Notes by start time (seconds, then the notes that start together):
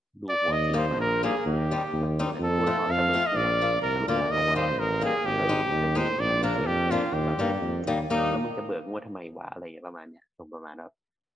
0.29 D5
0.47 D#2
0.52 D#5
0.73 G3 A#3 D#4 C5
0.97 A#1 A#4
1.23 G3 A#3 D#4 G#4
1.46 D#2 G4
1.71 G3 C4 D#4
1.92 D#2
2.19 G3 C4 D#4
2.39 F2
2.44 A4
2.66 A3 C4 F4
2.87 F2
2.91 F5
3.14 A3 C4 F4
3.26 D#5
3.35 A#1 D5
3.61 A#3 D4 F4
3.81 C2 A#4
4.07 D2 A#3 D4 F4 D5
4.29 D#2 D#5
4.55 G3 A#3 D#4 C5
4.77 A1 A#4
5.01 G3 A#3 D#4 G#4
5.24 G#1 G4
5.49 G#3 C4 D#4
5.71 D#2
5.95 G#3 C4 D#4 C5
6.18 A#1 D5
6.43 F3 A#3 D4 A#4
6.65 F2 G4
6.91 F3 A#3 D4 F4
7.12 D#2 G4
7.37 G2 G3 A#3 D#4
7.61 F2
7.86 D#2 G3 A#3 D#4
8.09 D#2 G3 A#3 D#4